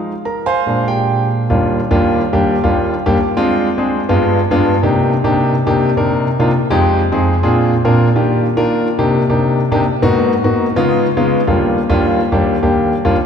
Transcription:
0.00 0.11 F3 medium
0.00 0.11 G#3 medium
0.00 0.12 D#4 medium
0.25 0.46 A#4 medium
0.25 0.46 A#5 medium
0.46 0.85 C5 medium
0.46 0.85 F5 medium
0.46 0.85 G#5 medium
0.46 0.85 C6 loud
0.66 1.46 A#2 medium
0.66 1.46 G#3 medium
0.66 1.46 D4 medium
0.88 1.26 G4 medium
0.88 1.26 G5 medium
1.50 1.79 D#2 medium
1.50 1.79 G3 medium
1.50 1.79 A#3 medium
1.50 1.79 D4 medium
1.50 1.79 F4 medium
1.91 2.20 D#2 medium
1.91 2.20 G3 medium
1.91 2.20 A#3 medium
1.91 2.20 D4 medium
1.91 2.20 F4 loud
2.33 2.55 D#2 medium
2.33 2.55 G3 medium
2.33 2.55 A#3 medium
2.33 2.55 D4 medium
2.33 2.55 G4 medium
2.64 2.93 D#2 medium
2.64 2.93 G3 medium
2.64 2.94 A#3 medium
2.64 2.93 D4 medium
2.64 2.93 F4 medium
3.06 3.17 D#2 medium
3.06 3.17 G3 medium
3.06 3.17 A#3 medium
3.06 3.17 D4 medium
3.06 3.17 G4 loud
3.37 3.66 G#3 medium
3.37 3.66 C4 medium
3.37 3.66 D4 medium
3.37 3.66 F4 loud
3.78 3.99 G#3 medium
3.78 3.99 C4 medium
3.78 3.99 D4 medium
3.78 4.00 G#4 medium
4.09 4.39 G2 medium
4.09 4.39 G#3 medium
4.09 4.39 B3 medium
4.09 4.39 D4 medium
4.09 4.39 F4 loud
4.51 4.73 G2 loud
4.51 4.73 G#3 medium
4.51 4.74 B3 medium
4.51 4.73 D4 medium
4.51 4.74 F4 loud
4.83 5.12 C3 medium
4.83 5.12 A#3 medium
4.83 5.12 D4 medium
4.83 5.12 D#4 medium
4.83 5.13 G4 loud
5.24 5.54 C3 medium
5.24 5.54 A#3 medium
5.24 5.54 D4 medium
5.24 5.54 D#4 medium
5.24 5.54 G4 loud
5.67 5.89 C3 medium
5.67 5.89 A#3 medium
5.67 5.89 D4 medium
5.67 5.89 D#4 medium
5.67 5.89 G4 loud
5.97 6.27 C3 medium
5.97 6.27 A#3 medium
5.97 6.27 D4 medium
5.97 6.27 D#4 medium
5.97 6.27 A#4 medium
6.39 6.50 C3 medium
6.39 6.50 A#3 medium
6.39 6.50 D4 medium
6.39 6.50 D#4 medium
6.39 6.50 F4 loud
6.70 7.00 F2 loud
6.70 7.00 G#3 medium
6.70 7.00 C4 medium
6.70 7.00 D#4 medium
6.70 7.00 G4 loud
7.12 7.33 F2 medium
7.12 7.33 G#3 medium
7.12 7.33 C4 medium
7.12 7.33 D#4 medium
7.12 7.33 G#4 loud
7.43 7.73 A#2 medium
7.43 7.73 C4 medium
7.43 7.73 D4 medium
7.43 7.73 F4 medium
7.43 7.73 G#4 loud
7.85 8.07 A#2 medium
7.85 8.07 C4 medium
7.85 8.07 D4 medium
7.85 8.07 F4 medium
7.85 8.07 A#4 loud
8.15 8.45 D#3 medium
8.15 8.45 A#3 medium
8.15 8.45 D4 medium
8.15 8.45 F4 medium
8.15 8.45 G4 medium
8.57 8.87 D#3 medium
8.57 8.87 A#3 medium
8.57 8.87 D4 medium
8.57 8.87 F4 medium
8.57 8.87 A#4 loud
8.98 9.21 C3 medium
8.98 9.21 A#3 medium
8.98 9.21 D4 medium
8.98 9.21 D#4 medium
8.98 9.21 G4 loud
9.29 9.60 C3 medium
9.29 9.60 A#3 medium
9.29 9.59 D4 medium
9.29 9.60 D#4 medium
9.29 9.60 G4 medium
9.72 9.83 C3 loud
9.72 9.83 A#3 medium
9.72 9.83 D4 medium
9.72 9.83 D#4 medium
9.72 9.83 G4 loud
10.02 10.32 G#2 loud
10.02 10.32 A#3 medium
10.02 10.32 B3 medium
10.02 10.32 D#4 medium
10.02 10.33 F#4 loud
10.44 10.66 G#2 medium
10.44 10.66 A#3 medium
10.44 10.66 B3 medium
10.44 10.66 D#4 medium
10.44 10.66 F#4 loud
10.76 11.06 C#3 medium
10.76 11.06 G#3 medium
10.76 11.06 B3 medium
10.76 11.06 D#4 medium
10.76 11.06 F4 loud
11.17 11.39 C#3 medium
11.17 11.39 G#3 medium
11.17 11.39 B3 medium
11.17 11.39 D#4 medium
11.17 11.39 F4 loud
11.47 11.77 D#2 medium
11.47 11.77 G3 medium
11.47 11.78 A#3 medium
11.47 11.77 D4 medium
11.47 11.78 F4 medium
11.89 12.19 D#2 medium
11.89 12.19 G3 medium
11.89 12.19 A#3 medium
11.89 12.19 D4 medium
11.89 12.19 F4 loud
12.32 12.54 D#2 medium
12.32 12.54 G3 medium
12.32 12.54 A#3 medium
12.32 12.54 D4 medium
12.32 12.54 G4 medium
12.63 12.92 D#2 medium
12.63 12.92 G3 medium
12.63 12.92 A#3 medium
12.63 12.92 D4 medium
12.63 12.92 G4 medium
13.05 13.15 D#2 medium
13.05 13.15 G3 medium
13.05 13.15 A#3 medium
13.05 13.15 D4 medium
13.05 13.15 F4 loud

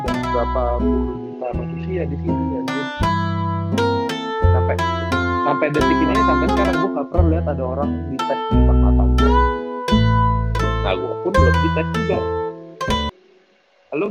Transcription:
0.06 1.02 B1 medium
0.06 0.77 B2 medium
0.06 0.13 E4 medium
0.14 0.21 D4 medium
0.23 1.15 E4 medium
0.79 1.39 B3 soft
0.79 1.40 E4 soft
0.79 1.40 G#4 soft
1.53 2.49 E2 medium
1.53 2.26 E3 medium
2.27 2.86 C4 soft
2.27 2.86 E4 soft
2.27 2.87 A#4 soft
2.68 3.03 D4 medium
3.00 3.92 G2 medium
3.00 3.71 E3 medium
3.00 3.76 E4 medium
3.72 4.29 A#3 soft
3.72 4.28 C4 soft
3.72 4.29 E4 soft
3.78 4.09 A#4 medium
4.09 4.74 A4 medium
4.42 5.32 F2 medium
4.42 5.09 F3 medium
4.79 5.10 E4 medium
5.11 5.66 C4 soft
5.11 5.66 F4 soft
5.11 5.69 F4 medium
5.11 5.67 A4 soft
5.74 5.80 F4 medium
5.78 6.68 C2 medium
5.78 6.45 C3 medium
5.78 6.14 E4 medium
6.15 6.46 F4 medium
6.47 7.02 C4 soft
6.47 7.02 F4 soft
6.47 6.56 G#4 medium
6.47 7.02 A4 soft
6.57 6.64 F4 medium
6.65 6.73 E4 medium
6.73 6.82 F4 medium
7.14 8.06 E2 medium
7.14 7.82 E3 medium
7.82 8.38 B3 soft
7.82 8.38 E4 soft
7.82 8.38 B4 soft
8.19 9.25 A4 medium
8.51 9.43 B1 medium
8.51 9.19 B2 medium
9.18 9.76 B3 soft
9.18 9.77 E4 soft
9.18 9.77 G#4 soft
9.18 9.87 B4 medium
9.88 10.86 A1 medium
9.88 10.61 A3 medium
9.88 10.50 B4 medium
10.55 10.59 B4 medium
10.59 11.22 E4 soft
10.59 11.34 A4 medium
10.59 11.22 A4 soft
10.63 11.22 C5 soft
11.34 12.35 E2 medium
11.34 12.11 E3 medium
11.34 11.53 C5 medium
11.54 11.94 B4 medium
11.94 12.47 A4 medium
12.13 12.73 E4 soft
12.13 12.73 A4 soft
12.13 12.73 C5 soft
12.81 12.88 C5 medium
12.88 13.09 D2 medium
12.88 13.09 D3 medium
12.88 13.09 B4 medium

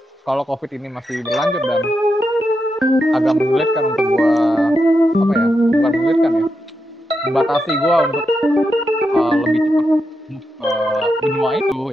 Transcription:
1.25 1.62 D5 medium
1.63 1.82 C5 loud
1.84 2.20 G#4 medium
2.22 2.40 A#4 loud
2.41 2.79 A4 medium
2.82 2.99 C4 medium
3.01 3.38 D#4 medium
3.40 3.58 G4 loud
3.60 3.96 A4 loud
3.98 4.16 G4 medium
4.18 4.55 D#4 medium
4.57 4.75 D4 loud
4.76 5.13 E4 loud
5.15 5.33 G3 medium
5.36 5.72 A#3 medium
5.73 5.91 D4 medium
5.94 6.47 E4 medium
7.11 7.28 E5 medium
7.27 7.46 G4 medium
7.40 7.53 A#4 medium
7.55 7.65 D5 medium
7.69 8.06 E5 loud
7.97 8.11 C5 medium
8.13 8.24 A4 medium
8.28 8.46 A#4 loud
8.43 8.63 D4 medium
8.56 8.70 G4 medium
8.72 8.83 A#4 loud
8.87 9.05 A4 medium
9.01 9.22 G4 medium
9.16 9.29 E4 medium
9.31 9.42 D4 medium
9.46 9.99 D#4 medium
10.63 11.00 C5 medium
11.02 11.20 A#4 medium
11.23 11.59 A4 medium
11.60 11.72 G4 medium

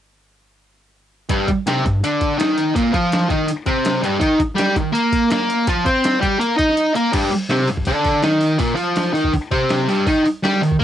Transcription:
1.29 1.47 G2 medium
1.29 1.48 G3 loud
1.29 kick loud
1.29 closed hi-hat medium
1.48 muted distorted electric guitar stroke medium
1.48 kick medium
1.48 closed hi-hat medium
1.67 1.84 C3 medium
1.67 1.84 C4 loud
1.67 snare loud
1.67 closed hi-hat medium
1.84 1.99 G2 medium
1.84 kick medium
1.84 closed hi-hat medium
2.04 2.37 D3 medium
2.04 2.39 D4 medium
2.04 closed hi-hat medium
2.21 kick medium
2.21 closed hi-hat medium
2.38 2.74 D#3 medium
2.38 2.75 D#4 loud
2.38 snare loud
2.38 closed hi-hat medium
2.58 closed hi-hat medium
2.75 2.93 A#2 medium
2.75 2.93 A#3 loud
2.75 kick loud
2.75 closed hi-hat medium
2.93 3.29 F3 medium
2.93 3.30 F4 medium
2.93 kick medium
2.93 closed hi-hat medium
3.12 snare loud
3.12 closed hi-hat medium
3.29 3.47 D#3 medium
3.29 3.48 D#4 medium
3.29 kick medium
3.29 closed hi-hat medium
3.47 muted distorted electric guitar stroke medium
3.47 closed hi-hat medium
3.66 4.02 C3 medium
3.66 4.02 C4 loud
3.66 kick medium
3.66 closed hi-hat medium
3.85 snare loud
3.85 closed hi-hat medium
4.02 4.20 G2 medium
4.02 4.21 G3 medium
4.02 closed hi-hat medium
4.19 4.38 D#3 medium
4.19 4.38 D#4 loud
4.19 kick loud
4.19 closed hi-hat medium
4.39 muted distorted electric guitar stroke medium
4.39 kick medium
4.39 closed hi-hat medium
4.55 4.74 G3 medium
4.55 4.75 G4 loud
4.55 closed hi-hat medium
4.59 snare loud
4.76 4.91 D#3 medium
4.76 kick medium
4.76 closed hi-hat medium
4.92 5.29 A#3 medium
4.92 5.30 A#4 medium
4.92 closed hi-hat medium
5.13 kick medium
5.13 closed hi-hat medium
5.30 5.67 A#3 medium
5.30 5.68 A#4 loud
5.30 snare loud
5.30 closed hi-hat medium
5.50 closed hi-hat medium
5.67 5.85 F3 medium
5.67 5.86 F4 medium
5.67 kick loud
5.67 closed hi-hat medium
5.85 6.20 C4 medium
5.85 6.21 C5 medium
5.85 kick medium
5.85 closed hi-hat medium
6.04 snare loud
6.04 closed hi-hat medium
6.21 6.39 G3 medium
6.21 6.40 G4 medium
6.21 kick medium
6.21 closed hi-hat medium
6.40 6.56 A#3 medium
6.40 6.57 A#4 medium
6.40 closed hi-hat medium
6.57 6.94 D#4 medium
6.57 6.94 D#5 loud
6.57 kick medium
6.57 closed hi-hat medium
6.69 snare soft
6.77 closed hi-hat medium
6.94 7.12 A#3 medium
6.94 7.14 A#4 medium
6.94 closed hi-hat medium
7.13 7.31 G2 medium
7.13 7.31 G3 medium
7.13 kick loud
7.13 open hi-hat medium
7.13 crash loud
7.32 muted distorted electric guitar stroke medium
7.32 open hi-hat soft
7.49 7.68 C3 medium
7.49 7.68 C4 medium
7.49 snare loud
7.49 open hi-hat medium
7.68 7.83 G2 medium
7.68 open hi-hat soft
7.77 kick medium
7.85 8.23 D3 medium
7.85 8.23 D4 medium
7.85 kick medium
7.85 open hi-hat medium
8.04 kick medium
8.04 open hi-hat medium
8.23 8.59 D#3 medium
8.23 8.59 D#4 medium
8.23 snare loud
8.23 open hi-hat medium
8.41 open hi-hat medium
8.59 8.75 A#2 medium
8.59 8.75 A#3 medium
8.59 kick loud
8.59 open hi-hat medium
8.75 9.13 F3 medium
8.75 9.13 F4 medium
8.75 open hi-hat soft
8.96 snare loud
8.96 open hi-hat medium
9.13 9.32 D#3 medium
9.13 9.32 D#4 medium
9.13 open hi-hat soft
9.24 kick medium
9.33 muted distorted electric guitar stroke soft
9.33 kick medium
9.33 open hi-hat medium
9.51 9.87 C3 medium
9.51 9.87 C4 loud
9.51 kick medium
9.51 open hi-hat soft
9.69 snare loud
9.69 open hi-hat medium
9.88 10.06 G2 medium
9.88 10.06 G3 medium
9.88 open hi-hat soft
10.07 10.24 D#3 medium
10.07 10.25 D#4 loud
10.07 kick loud
10.07 open hi-hat medium
10.25 muted distorted electric guitar stroke medium
10.25 open hi-hat soft
10.43 10.61 G3 medium
10.43 10.61 G4 medium
10.43 snare loud
10.43 open hi-hat medium
10.61 10.76 D#3 medium
10.61 open hi-hat soft
10.71 kick medium
10.79 10.83 A#3 medium
10.79 10.83 A#4 medium

